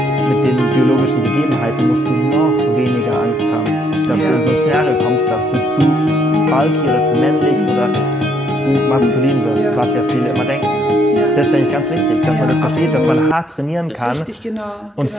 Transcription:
0.00 1.50 C#3 medium
0.00 0.17 D#4 medium
0.00 2.04 G#4 medium
0.18 0.44 D#4 medium
0.44 0.58 D#4 medium
0.58 0.97 F4 medium
0.71 1.25 D#4 medium
0.98 2.58 F4 medium
1.25 1.78 D#4 medium
1.51 3.65 C#3 medium
1.79 2.32 D#4 medium
2.05 3.71 G#4 medium
2.32 2.85 D#4 medium
2.59 3.11 F4 medium
2.86 3.39 D#4 medium
3.12 3.71 F4 medium
3.39 3.92 D#4 medium
3.66 5.80 D#3 medium
3.92 4.46 D#4 medium
4.19 6.33 A#4 medium
4.46 5.00 D#4 medium
4.73 5.26 F#4 medium
5.00 5.53 D#4 medium
5.27 6.86 F#4 medium
5.54 6.07 D#4 medium
5.80 7.94 D#3 medium
6.07 6.60 D#4 medium
6.34 6.47 G#4 medium
6.47 8.00 A#4 medium
6.60 7.14 D#4 medium
6.87 7.40 F#4 medium
7.14 7.67 D#4 medium
7.41 8.00 F#4 medium
7.68 8.21 D#4 medium
7.94 10.08 C#3 medium
8.21 8.74 D#4 medium
8.48 10.61 G#4 medium
8.75 9.28 D#4 medium
9.02 9.55 F4 medium
9.29 9.82 D#4 medium
9.56 11.15 F4 medium
9.82 10.35 D#4 medium
10.09 12.22 C#3 medium
10.35 10.89 D#4 medium
10.62 12.28 G#4 medium
10.89 11.42 D#4 medium
11.16 11.68 F4 medium
11.43 11.96 D#4 medium
11.69 12.28 F4 medium
11.96 12.49 D#4 medium
12.23 13.31 D#3 medium
12.50 13.03 D#4 medium
12.77 13.31 A#4 medium
13.03 13.31 D#4 medium

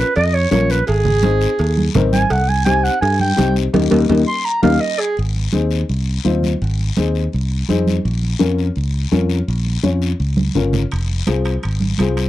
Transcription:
0.00 0.16 B4 medium
0.16 0.45 F2 loud
0.16 0.36 D#5 loud
0.16 cowbell medium
0.16 high conga soft
0.16 long guiro medium
0.34 0.51 C#5 medium
0.51 0.81 A#1 loud
0.51 0.77 C#4 medium
0.51 0.77 F4 medium
0.51 0.77 A#4 medium
0.51 0.72 C#5 medium
0.51 cowbell medium
0.51 high conga medium
0.51 short guiro medium
0.70 0.87 B4 medium
0.70 short guiro medium
0.87 1.46 G#1 loud
0.87 1.92 G#4 loud
0.87 cowbell loud
0.87 long guiro medium
1.05 high conga soft
1.05 low conga medium
1.23 1.48 C4 medium
1.23 1.49 D#4 medium
1.23 1.49 G#4 medium
1.23 cowbell medium
1.23 high conga medium
1.23 short guiro medium
1.41 short guiro medium
1.59 1.88 D#2 loud
1.59 cowbell medium
1.59 high conga soft
1.59 long guiro medium
1.77 high conga medium
1.94 2.24 G#1 loud
1.94 2.20 C4 medium
1.94 2.21 D#4 medium
1.94 2.20 A#4 loud
1.94 cowbell medium
1.94 high conga medium
1.94 low conga medium
1.94 short guiro medium
2.13 2.33 G#5 medium
2.13 high conga medium
2.13 short guiro medium
2.30 2.88 C2 loud
2.30 2.50 F#5 medium
2.30 cowbell loud
2.30 long guiro medium
2.49 2.65 G#5 medium
2.49 high conga soft
2.65 2.91 C4 medium
2.65 2.91 D#4 medium
2.65 2.92 G4 medium
2.65 2.85 G#5 loud
2.65 cowbell medium
2.65 high conga medium
2.65 short guiro medium
2.83 3.01 F#5 medium
2.83 short guiro medium
3.01 3.31 G2 loud
3.01 3.19 G#5 medium
3.01 cowbell medium
3.01 high conga soft
3.01 long guiro medium
3.20 3.55 G5 medium
3.20 high conga medium
3.36 3.67 C2 loud
3.36 3.63 C4 medium
3.36 3.63 D#4 medium
3.36 3.63 G4 medium
3.36 cowbell medium
3.36 high conga medium
3.36 short guiro medium
3.56 short guiro medium
3.73 3.87 D#2 loud
3.73 3.85 A#3 medium
3.73 3.85 D#4 medium
3.73 3.85 G4 loud
3.73 high conga loud
3.73 high timbale medium
3.73 long guiro loud
3.90 4.05 D#2 loud
3.90 4.03 A#3 medium
3.90 4.03 D#4 medium
3.90 4.02 G4 loud
3.90 high conga loud
3.90 high timbale loud
3.90 long guiro loud
4.09 4.23 D#2 loud
4.09 4.21 A#3 loud
4.09 4.21 D#4 loud
4.09 4.21 G4 medium
4.09 high conga loud
4.09 high timbale medium
4.09 long guiro medium
4.28 4.46 C6 medium
4.45 4.62 A#5 medium
4.62 4.77 D#2 loud
4.62 4.74 A#3 loud
4.62 4.75 D#4 loud
4.62 4.75 G4 loud
4.62 4.82 F5 medium
4.62 high conga medium
4.62 high timbale loud
4.62 long guiro medium
4.81 5.01 D#5 medium
4.99 5.17 G#4 medium
5.17 5.47 G#1 medium
5.17 long guiro medium
5.35 high conga soft
5.53 5.83 D#2 medium
5.53 5.78 C4 medium
5.53 5.78 D#4 medium
5.53 5.79 G#4 medium
5.53 high conga medium
5.53 short guiro medium
5.71 short guiro medium
5.89 6.18 C2 medium
5.89 high conga soft
5.89 long guiro medium
6.24 6.54 D#2 medium
6.24 6.50 C4 medium
6.24 6.50 D#4 medium
6.24 6.50 F4 medium
6.24 high conga medium
6.24 short guiro medium
6.43 high conga medium
6.43 short guiro medium
6.62 6.90 G#1 loud
6.62 long guiro medium
6.79 high conga soft
6.97 7.27 D#2 medium
6.97 7.22 C4 medium
6.97 7.22 D#4 medium
6.97 7.22 G#4 medium
6.97 high conga medium
6.97 short guiro medium
7.15 short guiro medium
7.32 7.62 C2 medium
7.32 high conga soft
7.32 long guiro medium
7.69 7.98 F2 medium
7.69 7.94 C4 medium
7.69 7.94 D#4 medium
7.69 7.94 G#4 medium
7.69 high conga medium
7.69 short guiro medium
7.87 high conga medium
7.87 short guiro medium
8.05 8.34 A#1 loud
8.05 long guiro medium
8.23 high conga soft
8.39 8.69 F2 medium
8.39 8.65 C#4 medium
8.39 8.65 F4 medium
8.39 8.65 A#4 medium
8.39 high conga medium
8.39 short guiro medium
8.59 short guiro medium
8.76 9.05 C#2 medium
8.76 high conga soft
8.76 long guiro medium
9.12 9.41 F2 medium
9.12 9.37 C#4 medium
9.12 9.37 F4 medium
9.12 9.37 A#4 medium
9.12 high conga medium
9.12 short guiro medium
9.29 short guiro medium
9.48 9.77 A#1 loud
9.48 long guiro medium
9.66 high conga soft
9.83 10.13 F2 medium
9.83 10.09 C#4 medium
9.83 10.09 F4 medium
9.83 10.09 C#5 medium
9.83 high conga medium
9.83 short guiro medium
10.02 short guiro medium
10.20 10.49 C#2 medium
10.20 high conga soft
10.20 long guiro medium
10.37 high conga medium
10.55 10.84 G1 medium
10.55 10.81 C#4 medium
10.55 10.81 F4 medium
10.55 10.81 A#4 medium
10.55 low conga medium
10.55 short guiro medium
10.73 low conga medium
10.73 short guiro medium
10.91 11.21 F1 medium
10.91 high timbale medium
10.91 long guiro medium
11.10 high conga soft
11.27 11.57 C2 medium
11.27 11.52 C4 medium
11.27 11.52 F4 medium
11.27 11.53 G#4 medium
11.27 high conga medium
11.27 high timbale medium
11.27 short guiro medium
11.45 high timbale medium
11.45 short guiro medium
11.62 11.93 G#1 medium
11.62 high conga soft
11.62 high timbale medium
11.62 long guiro medium
11.80 high conga medium
11.98 12.28 C2 medium
11.98 12.24 C4 medium
11.98 12.25 F4 medium
11.98 12.25 G#4 medium
11.98 high conga medium
11.98 high timbale medium
11.98 short guiro medium
12.17 high timbale medium
12.17 short guiro medium

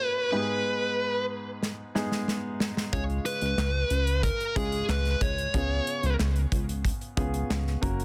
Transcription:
0.00 0.19 A#3 medium
0.00 0.19 C#4 medium
0.00 0.20 F#4 medium
0.00 0.06 C#5 medium
0.00 0.20 C#5 medium
0.06 0.31 B4 medium
0.31 1.26 G#2 soft
0.31 1.46 G#3 medium
0.31 1.46 B3 medium
0.31 1.46 D#4 medium
0.31 0.39 G4 medium
0.31 1.25 B4 medium
0.39 1.49 G#4 medium
1.63 snare soft
1.95 2.80 G#3 medium
1.95 2.81 B3 medium
1.95 2.81 D#4 medium
1.95 2.81 G#4 medium
1.95 snare medium
2.12 snare medium
2.28 snare medium
2.60 snare medium
2.77 snare medium
2.92 3.20 C#2 loud
2.92 3.87 C#3 medium
2.92 4.07 G#3 medium
2.92 4.07 C#4 medium
2.92 4.07 F4 medium
2.92 4.07 G#4 medium
2.92 3.02 C#5 medium
2.92 kick medium
2.92 closed hi-hat medium
3.10 closed hi-hat soft
3.26 4.23 B4 medium
3.26 closed hi-hat medium
3.41 3.55 C#2 medium
3.41 closed hi-hat soft
3.58 3.85 C#2 loud
3.58 snare medium
3.58 clap medium
3.90 4.31 C#2 medium
3.90 closed hi-hat medium
4.07 closed hi-hat soft
4.23 4.54 A#4 medium
4.23 kick medium
4.23 closed hi-hat medium
4.40 closed hi-hat soft
4.55 4.83 C#2 medium
4.55 5.41 G#3 medium
4.55 5.41 C#4 medium
4.55 5.41 F4 medium
4.55 5.41 G#4 medium
4.55 4.90 G#4 medium
4.55 kick medium
4.55 closed hi-hat medium
4.72 closed hi-hat soft
4.89 5.15 C#2 medium
4.89 5.20 B4 medium
4.89 snare medium
4.89 clap medium
5.05 snare soft
5.05 closed hi-hat soft
5.21 5.48 C#2 medium
5.21 6.15 C#5 medium
5.21 kick medium
5.21 closed hi-hat medium
5.38 closed hi-hat soft
5.54 5.81 C#2 loud
5.54 6.48 C#3 medium
5.54 6.68 B3 medium
5.54 6.68 C#4 medium
5.54 6.68 F4 medium
5.54 6.68 G#4 medium
5.54 kick medium
5.54 closed hi-hat medium
5.87 closed hi-hat medium
6.03 6.16 C#2 medium
6.03 closed hi-hat soft
6.19 6.46 C#2 medium
6.19 snare medium
6.19 clap medium
6.36 closed hi-hat soft
6.52 6.92 C#2 medium
6.52 kick medium
6.52 closed hi-hat medium
6.69 closed hi-hat soft
6.85 kick medium
6.85 closed hi-hat medium
7.01 closed hi-hat soft
7.17 7.44 C#2 medium
7.17 7.82 B3 medium
7.17 7.80 C#4 medium
7.17 7.82 F4 medium
7.17 7.82 G#4 medium
7.17 kick medium
7.17 closed hi-hat medium
7.34 closed hi-hat soft
7.50 7.77 C#2 medium
7.50 snare medium
7.50 clap medium
7.67 snare soft
7.81 8.05 F#1 medium
7.81 8.05 A#3 medium
7.81 8.05 C#4 medium
7.81 8.05 F#4 medium
7.81 8.05 A#4 medium
7.81 kick medium
7.81 closed hi-hat medium
8.00 closed hi-hat soft

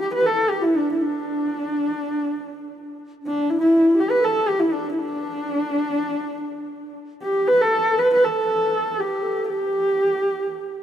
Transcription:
0.00 0.27 G4 medium
0.00 0.11 G4 loud
0.14 0.28 B4 loud
0.25 0.52 A4 medium
0.25 0.51 A4 loud
0.50 0.66 G4 medium
0.50 0.63 G4 medium
0.62 0.76 E4 medium
0.62 0.79 E4 medium
0.74 0.99 D4 medium
0.74 0.92 D4 medium
0.92 1.03 E4 medium
1.00 2.95 D4 medium
1.00 3.00 D4 medium
3.22 3.61 D4 medium
3.27 3.51 D4 loud
3.50 3.60 E4 medium
3.59 3.97 E4 medium
3.59 4.02 E4 loud
3.95 4.22 G4 medium
4.00 4.12 G4 loud
4.10 4.26 B4 loud
4.20 4.48 A4 loud
4.24 4.50 A4 loud
4.46 4.61 G4 medium
4.46 4.62 G4 loud
4.59 4.73 E4 medium
4.59 4.75 E4 medium
4.71 4.97 D4 medium
4.71 4.91 D4 medium
4.92 5.00 E4 medium
4.97 6.94 D4 medium
4.97 6.98 D4 loud
7.23 7.49 G4 medium
7.48 7.62 B4 medium
7.48 7.63 B4 loud
7.60 7.98 A4 medium
7.60 8.01 A4 loud
7.96 8.10 B4 medium
7.96 8.11 B4 loud
8.10 8.25 B4 medium
8.10 8.26 B4 loud
8.23 9.00 A4 medium
8.23 9.02 A4 medium
8.98 9.24 G4 medium
8.98 9.48 G4 medium
9.23 9.51 A4 medium
9.49 10.82 G4 loud
9.49 10.82 G4 medium

